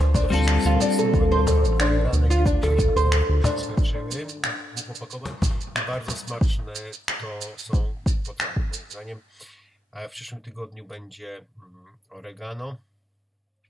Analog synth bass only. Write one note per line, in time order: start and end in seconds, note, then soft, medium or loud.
0.00 0.26 D2 medium
0.32 0.58 D2 loud
0.65 0.77 D2 medium
1.13 1.65 D2 medium
1.64 2.08 A1 medium
2.13 2.58 D2 medium
2.63 2.89 D2 medium
2.96 3.22 D2 medium
3.29 3.41 D2 medium